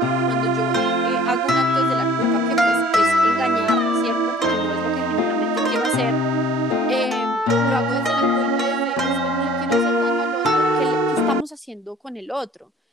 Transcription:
0.00 0.73 C3 medium
0.00 1.52 F4 loud
0.00 0.71 A4 medium
0.74 1.34 F3 soft
0.74 1.34 A3 soft
0.74 1.34 C4 medium
0.74 1.44 C5 medium
1.48 2.19 C3 medium
1.48 4.53 E4 loud
1.48 2.61 E5 loud
2.21 2.80 E3 medium
2.21 2.80 A#3 medium
2.21 2.80 C4 soft
2.58 2.93 F5 loud
2.94 3.66 G2 medium
2.94 3.70 E5 loud
3.68 4.28 A#3 medium
3.68 4.28 C4 soft
3.68 4.29 E4 medium
3.68 4.41 D5 medium
4.42 5.16 F2 medium
4.42 7.04 D#4 loud
4.42 5.52 C5 medium
5.17 5.78 A3 soft
5.17 5.78 C4 soft
5.17 5.78 F4 medium
5.57 5.65 C#5 medium
5.65 5.75 C5 medium
5.76 5.84 A#4 medium
5.85 5.94 C5 medium
5.93 6.68 C3 medium
6.70 7.32 A3 soft
6.70 7.32 C4 soft
6.70 7.32 F4 medium
7.11 7.46 A4 medium
7.46 8.20 A#2 medium
7.46 9.78 C#4 loud
7.46 8.05 A#4 medium
8.06 8.59 D#5 medium
8.21 8.82 A#3 soft
8.21 8.82 C#4 soft
8.21 8.82 F4 medium
8.59 8.98 C#5 medium
8.96 9.69 F2 medium
8.96 9.72 C5 medium
9.70 10.29 A#3 soft
9.70 10.30 C#4 soft
9.70 10.30 F4 medium
9.70 10.47 F4 medium
9.70 10.47 A#4 medium
10.44 11.16 D#3 medium
10.44 11.20 F#4 loud
10.44 11.40 A4 medium
11.16 11.40 F#3 medium
11.16 11.40 A#3 soft
11.16 11.40 D#4 soft
11.16 11.40 F4 loud

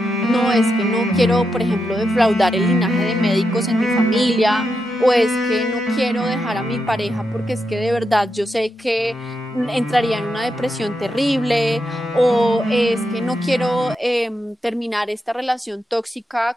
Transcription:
0.00 0.22 G3 medium
0.23 0.52 A#3 loud
0.53 0.81 A3 medium
0.82 1.10 G3 medium
1.11 1.64 F2 medium
1.11 1.68 F3 medium
1.69 1.98 G3 medium
1.98 2.56 A3 medium
2.57 2.86 F3 medium
2.88 3.16 F3 medium
2.88 3.18 B3 medium
3.19 3.50 A3 medium
3.50 3.65 G3 medium
3.67 3.81 A3 medium
3.81 3.97 B3 loud
3.98 4.14 A3 medium
4.13 4.21 G#3 medium
4.47 4.64 C4 medium
4.65 4.81 B3 medium
4.82 5.84 B3 medium
5.87 6.21 A3 medium
6.20 6.55 E3 medium
6.55 6.89 C3 medium
6.89 7.88 A2 medium
8.95 9.55 C3 medium
9.60 9.89 D3 medium
9.91 10.52 E3 medium
10.53 10.82 C3 medium
10.83 11.12 E3 medium
11.11 11.70 D3 medium
11.70 12.30 E3 medium
12.30 12.60 G#3 medium
12.60 12.89 A3 medium
12.90 13.19 G3 medium
13.19 13.50 F3 medium
13.50 13.80 E3 medium
13.79 13.95 D3 medium

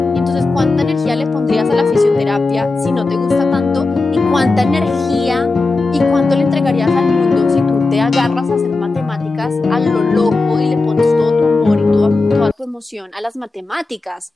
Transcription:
0.00 0.82 F2 medium
0.00 0.41 A#3 soft
0.00 0.58 C#4 soft
0.00 0.60 F4 medium
0.15 0.79 F3 medium
0.38 0.58 C3 medium
0.59 0.81 C#3 medium
0.59 1.92 D#4 medium
0.82 1.70 D#3 medium
1.05 1.49 A#3 soft
1.49 2.13 A#3 medium
1.49 1.71 F#4 medium
1.72 1.93 F3 medium
1.72 1.93 A#4 medium
1.94 2.15 D#3 soft
1.94 3.06 G#4 medium
2.15 2.83 C#3 medium
2.15 2.61 C#4 soft
2.61 3.30 C#4 soft
2.85 3.55 F3 medium
3.07 4.16 F4 soft
3.30 3.96 C#4 medium
3.52 4.43 F#2 medium
3.52 3.76 A#3 soft
3.77 5.12 A#3 soft
3.96 4.65 D#4 medium
4.17 4.40 F4 medium
4.22 4.86 F#3 medium
4.41 4.66 G#2 medium
4.41 4.63 F#4 medium
4.63 4.86 F#2 medium
4.63 5.76 F4 medium
4.87 6.21 F2 medium
4.87 6.00 C#4 soft
5.12 5.56 A#3 soft
5.55 6.19 F3 medium
5.55 6.20 A#3 soft
5.77 6.22 F4 soft
6.00 7.08 C#4 medium
6.22 7.53 D#3 medium
6.22 6.45 F#3 soft
6.46 6.67 F#3 soft
6.68 6.88 F#3 soft
6.87 7.53 F#3 medium
6.87 7.55 F4 loud
7.08 7.54 D#4 medium
7.31 8.93 C#4 medium
7.57 8.25 C#3 medium
7.57 7.79 F3 soft
7.80 8.01 F3 soft
8.01 8.12 D#3 soft
8.12 8.23 F3 soft
8.24 8.92 F3 medium
8.49 8.92 G#4 soft
8.72 8.92 F4 soft
8.96 10.29 D#3 medium
9.20 9.63 D#4 soft
9.43 9.86 A#4 soft
9.64 10.28 F#3 medium
9.64 10.31 D#4 medium
9.86 10.31 F4 medium
10.10 10.32 G#3 soft
10.31 12.30 D#3 medium
10.31 10.97 F#4 medium
10.53 10.77 D#4 soft
10.77 11.20 D#4 soft
10.97 11.61 A#3 medium
10.97 11.64 A#4 medium
11.21 11.42 D#4 soft
11.42 11.67 D#4 soft
11.65 12.52 G#2 medium
11.65 12.52 G#3 soft
11.65 11.87 C#4 soft
11.65 12.11 G#4 soft
11.87 12.30 C#4 soft
12.11 12.50 G#4 soft
12.30 12.52 D#3 medium
12.30 12.52 C#4 medium

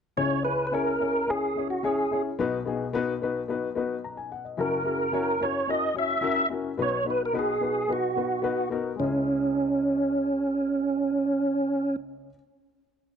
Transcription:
0.17 2.35 C#2 medium
0.17 2.35 C#3 medium
0.17 0.35 C#4 medium
0.17 0.35 E4 medium
0.17 0.35 G#4 medium
0.17 0.43 C#5 loud
0.17 0.36 C#5 medium
0.44 0.62 C#4 medium
0.44 0.63 E4 medium
0.44 0.63 G#4 medium
0.44 0.66 B4 medium
0.44 0.63 C#5 medium
0.67 0.73 B4 medium
0.71 0.90 C#4 medium
0.71 0.90 E4 medium
0.71 0.90 G#4 medium
0.71 1.31 A#4 medium
0.71 0.91 C#5 medium
1.00 1.18 C#4 medium
1.00 1.18 E4 medium
1.00 1.19 G#4 medium
1.00 1.19 C#5 medium
1.27 1.45 C#4 medium
1.27 1.46 E4 medium
1.27 1.46 G#4 medium
1.27 1.68 G#4 medium
1.27 1.46 C#5 medium
1.56 1.73 C#4 medium
1.56 1.74 E4 medium
1.56 1.74 G#4 medium
1.56 1.75 C#5 medium
1.70 1.84 F#4 medium
1.83 2.01 C#4 medium
1.83 2.01 E4 medium
1.83 2.22 G#4 medium
1.83 2.02 G#4 medium
1.83 2.02 C#5 loud
2.11 2.29 C#4 medium
2.11 2.29 E4 medium
2.11 2.29 G#4 medium
2.11 2.30 C#5 medium
2.39 4.55 B1 medium
2.39 4.56 B2 medium
2.39 2.56 B3 loud
2.39 2.57 D#4 medium
2.39 2.57 F#4 medium
2.39 2.57 B4 loud
2.65 2.84 B3 medium
2.65 2.84 D#4 medium
2.65 2.84 F#4 medium
2.65 2.84 G#4 medium
2.93 3.11 B3 loud
2.93 3.12 D#4 medium
2.93 3.12 F#4 medium
2.93 3.12 B4 loud
3.22 3.39 B3 medium
3.22 3.39 D#4 medium
3.22 3.40 F#4 medium
3.22 3.40 B4 medium
3.48 3.66 B3 medium
3.48 3.67 D#4 medium
3.48 3.67 F#4 medium
3.48 3.67 B4 medium
3.75 3.94 B3 medium
3.75 3.94 D#4 medium
3.75 3.94 F#4 medium
3.75 3.95 B4 medium
4.04 4.17 A#5 medium
4.17 4.31 G#5 medium
4.32 4.45 F#5 medium
4.45 4.71 D#5 medium
4.57 6.75 F#1 medium
4.57 6.75 F#2 medium
4.57 4.76 C#4 medium
4.57 4.76 E4 medium
4.57 4.77 F#4 medium
4.57 4.77 A#4 medium
4.57 5.45 A#4 medium
4.84 5.03 C#4 medium
4.84 5.03 E4 medium
4.84 5.04 F#4 medium
4.84 5.04 G#4 medium
5.12 5.31 C#4 medium
5.12 5.31 E4 medium
5.12 5.31 F#4 medium
5.12 5.32 C#5 medium
5.40 5.58 C#4 medium
5.40 5.59 E4 medium
5.40 5.59 F#4 medium
5.40 5.59 A#4 medium
5.40 5.71 C#5 medium
5.68 5.86 C#4 medium
5.68 5.87 E4 medium
5.68 5.87 F#4 medium
5.68 5.87 A#4 medium
5.68 5.95 D#5 medium
5.95 6.13 C#4 medium
5.95 6.14 E4 medium
5.95 6.14 F#4 medium
5.95 6.14 C#5 medium
5.95 6.49 E5 medium
6.21 6.40 C#4 medium
6.21 6.41 E4 medium
6.21 6.41 F#4 medium
6.21 6.41 A#4 loud
6.50 6.68 C#4 medium
6.50 6.69 E4 medium
6.50 6.69 F#4 medium
6.50 6.69 A#4 medium
6.78 8.95 B1 medium
6.78 8.95 B2 medium
6.78 6.96 B3 medium
6.78 6.96 D#4 medium
6.78 6.96 F#4 medium
6.78 6.97 B4 loud
6.82 7.06 C#5 loud
7.05 7.23 B3 medium
7.05 7.24 D#4 medium
7.05 7.24 F#4 medium
7.05 7.25 B4 medium
7.10 7.23 B4 medium
7.25 7.37 A#4 medium
7.33 7.51 B3 medium
7.33 7.51 D#4 medium
7.33 7.52 F#4 medium
7.33 7.52 B4 loud
7.39 7.93 G#4 medium
7.60 7.79 B3 medium
7.60 7.79 D#4 medium
7.60 7.79 F#4 medium
7.60 7.80 B4 medium
7.88 8.06 B3 medium
7.88 8.07 D#4 medium
7.88 8.07 F#4 medium
7.88 8.07 B4 medium
7.93 8.69 F#4 medium
8.16 8.34 B3 medium
8.16 8.34 D#4 medium
8.16 8.35 F#4 medium
8.16 8.35 B4 medium
8.42 8.61 B3 medium
8.42 8.61 D#4 medium
8.42 8.62 F#4 medium
8.42 8.62 B4 loud
8.70 8.89 B3 medium
8.70 8.89 D#4 medium
8.70 8.89 F#4 medium
8.70 8.90 A#4 medium
8.96 12.29 C#2 medium
8.96 12.25 G#3 medium
8.96 12.27 C#4 medium
8.96 11.96 C#4 medium
9.01 12.30 E4 medium
9.01 12.33 G#4 medium

